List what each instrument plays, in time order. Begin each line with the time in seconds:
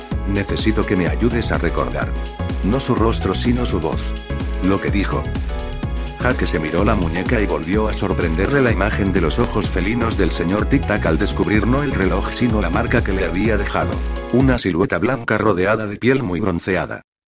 Already playing: string machine G#4 G#5
0.01 snare, closed hi-hat, tambourine
0.11 fm bass A1, grand piano A3 E4 G#4 C#5, string machine G#4 G#5, kick, closed hi-hat, tambourine, shaker
0.24 tambourine
0.35 open hi-hat, tambourine, shaker
0.48 fm bass C#2, grand piano A3 E4 G#4 C#5, tambourine
0.59 kick, snare, tambourine, shaker
0.72 snare, closed hi-hat, tambourine
0.82 grand piano A3 E4 G#4 C#5, open hi-hat, tambourine, shaker
0.96 snare, closed hi-hat, tambourine
1.06 grand piano B3 F#4 A4 D5, kick, closed hi-hat, tambourine, shaker
1.20 snare, tambourine, high conga
1.30 fm bass D2, grand piano B3 F#4 A4 E5, open hi-hat, tambourine, high conga, shaker
1.44 fm bass D1, closed hi-hat, tambourine
1.54 kick, snare, closed hi-hat, tambourine, shaker
1.68 grand piano B3 F#4 A4 D5, closed hi-hat, tambourine
1.78 snare, open hi-hat, tambourine, shaker
1.91 closed hi-hat, tambourine, high conga
2.02 fm bass C#2, grand piano B3 F4 G#4 C#5, kick, closed hi-hat, tambourine, shaker
2.15 snare, tambourine
2.26 open hi-hat, tambourine, shaker
2.39 fm bass F2, grand piano B3 F4 G#4 C#5, tambourine
2.49 kick, snare, tambourine, shaker
2.63 snare, closed hi-hat, tambourine
2.73 grand piano B3 F4 G#4 C#5, open hi-hat, tambourine, shaker
2.87 closed hi-hat, tambourine
2.97 grand piano B3 F#4 G#4 E5, kick, closed hi-hat, tambourine, shaker
3.10 fm bass E2, closed hi-hat, tambourine
3.21 grand piano B3 F#4 G#4 F#5, open hi-hat, tambourine, shaker
3.34 fm bass B1, snare, closed hi-hat, tambourine
3.44 kick, snare, closed hi-hat, tambourine, shaker
3.58 grand piano B3 F#4 G#4 E5, closed hi-hat, tambourine
3.68 fm bass D2, snare, open hi-hat, tambourine, shaker
3.82 snare, closed hi-hat, tambourine
3.92 fm bass A1, grand piano A3 E4 G#4 C#5, kick, closed hi-hat, tambourine, shaker
4.05 tambourine
4.16 open hi-hat, tambourine, shaker
4.29 fm bass C#2, grand piano A3 E4 G#4 C#5, tambourine
4.40 kick, snare, tambourine, shaker
4.54 snare, closed hi-hat, tambourine
4.64 grand piano A3 E4 G#4 C#5, open hi-hat, tambourine, shaker
4.77 snare, closed hi-hat, tambourine
4.87 grand piano B3 F#4 A4 D5, kick, closed hi-hat, tambourine, shaker
5.00 snare, tambourine, high conga
5.11 fm bass D2, grand piano B3 F#4 A4 E5, open hi-hat, tambourine, high conga, shaker
5.25 fm bass D1, closed hi-hat, tambourine
5.35 kick, snare, closed hi-hat, tambourine, shaker
5.49 grand piano B3 F#4 A4 D5, closed hi-hat, tambourine
5.59 snare, open hi-hat, tambourine, shaker
5.72 closed hi-hat, tambourine, high conga
5.83 fm bass C#2, grand piano B3 F4 G#4 C#5, kick, closed hi-hat, tambourine, shaker
5.96 snare, tambourine
6.07 open hi-hat, tambourine, high conga, shaker
6.20 fm bass F2, grand piano B3 F4 G#4 C#5, kick, tambourine
6.30 kick, snare, tambourine, shaker
6.44 snare, closed hi-hat, tambourine
6.54 grand piano B3 F4 G#4 C#5, snare, open hi-hat, tambourine, shaker
6.68 snare, closed hi-hat, tambourine, shaker
6.78 grand piano B3 F#4 G#4 E5, kick, snare, closed hi-hat, tambourine, shaker
6.91 fm bass E2, snare, tambourine, shaker
7.02 fm bass E1, snare, open hi-hat, tambourine, shaker
7.15 grand piano B3 F#4 G#4 G#5, snare, closed hi-hat, tambourine, shaker
7.26 kick, snare, closed hi-hat, tambourine, shaker
7.39 grand piano B3 F#4 G#4 D5, snare, closed hi-hat, tambourine, shaker
7.49 snare, open hi-hat, tambourine, shaker
7.63 snare, closed hi-hat, tambourine
7.73 fm bass A1, grand piano A3 E4 G#4 C#5, string machine G#4 G#5, kick, closed hi-hat, tambourine, crash, shaker
7.86 tambourine
7.97 open hi-hat, tambourine, shaker
8.11 fm bass C#2, grand piano A3 E4 G#4 C#5, tambourine
8.21 kick, snare, tambourine, shaker
8.34 snare, closed hi-hat, tambourine
8.45 grand piano A3 E4 G#4 C#5, open hi-hat, tambourine, shaker
8.58 snare, closed hi-hat, tambourine
8.68 grand piano B3 F#4 A4 D5, kick, closed hi-hat, tambourine, shaker
8.82 snare, tambourine, high conga
8.91 fm bass D2, grand piano B3 F#4 A4 E5, open hi-hat, tambourine, high conga, shaker
9.06 fm bass D1, closed hi-hat, tambourine
9.16 kick, snare, closed hi-hat, tambourine, shaker
9.30 grand piano B3 F#4 A4 D5, closed hi-hat, tambourine
9.40 snare, open hi-hat, tambourine, shaker
9.53 closed hi-hat, tambourine, high conga
9.64 fm bass C#2, grand piano B3 F4 G#4 C#5, kick, closed hi-hat, tambourine, shaker
9.77 snare, tambourine
9.88 open hi-hat, tambourine, shaker
10.01 fm bass F2, grand piano B3 F4 G#4 C#5, tambourine
10.11 kick, snare, tambourine, shaker
10.25 snare, closed hi-hat, tambourine
10.35 grand piano B3 F4 G#4 C#5, open hi-hat, tambourine, shaker
10.49 closed hi-hat, tambourine
10.59 grand piano B3 F#4 G#4 E5, kick, closed hi-hat, tambourine, shaker
10.72 fm bass E2, closed hi-hat, tambourine
10.83 grand piano B3 F#4 G#4 F#5, open hi-hat, tambourine, shaker
10.96 fm bass B1, snare, closed hi-hat, tambourine
11.06 kick, snare, closed hi-hat, tambourine, shaker
11.20 grand piano B3 F#4 G#4 E5, closed hi-hat, tambourine
11.30 fm bass D2, snare, open hi-hat, tambourine, shaker
11.44 snare, closed hi-hat, tambourine
11.54 fm bass A1, grand piano A3 E4 G#4 C#5, kick, closed hi-hat, tambourine, shaker
11.68 tambourine
11.78 open hi-hat, tambourine, shaker
11.91 fm bass C#2, grand piano A3 E4 G#4 C#5, tambourine
12.02 kick, snare, tambourine, shaker
12.15 snare, closed hi-hat, tambourine
12.26 grand piano A3 E4 G#4 C#5, open hi-hat, tambourine, shaker
12.39 snare, closed hi-hat, tambourine
12.49 grand piano B3 F#4 A4 D5, kick, closed hi-hat, tambourine, shaker
12.63 snare, tambourine, high conga
12.73 fm bass D2, grand piano B3 F#4 A4 E5, open hi-hat, tambourine, high conga, shaker
12.87 fm bass D1, closed hi-hat, tambourine
12.97 kick, snare, closed hi-hat, tambourine, shaker
13.10 grand piano B3 F#4 A4 D5, closed hi-hat, tambourine
13.21 snare, open hi-hat, tambourine, shaker
13.34 closed hi-hat, tambourine, high conga
13.44 fm bass C#2, grand piano B3 F4 G#4 C#5, kick, closed hi-hat, tambourine, shaker
13.58 snare, tambourine
13.68 open hi-hat, tambourine, shaker
13.82 fm bass F2, grand piano B3 F4 G#4 C#5, tambourine
13.92 kick, snare, tambourine, shaker
14.06 snare, closed hi-hat, tambourine
14.16 grand piano B3 F4 G#4 C#5, open hi-hat, tambourine, shaker
14.30 closed hi-hat, tambourine
14.39 grand piano B3 F#4 G#4 E5, kick, closed hi-hat, tambourine, shaker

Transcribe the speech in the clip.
Necesito que me ayudes a recordar. No su rostro, sino su voz. Lo que dijo. Jaque se miró la muñeca y volvió a sorprenderle la imagen de los ojos felinos del señor Tic-Tac al descubrir no el reloj sino la marca que le había dejado. Una silueta blanca rodeada de piel muy bronceada.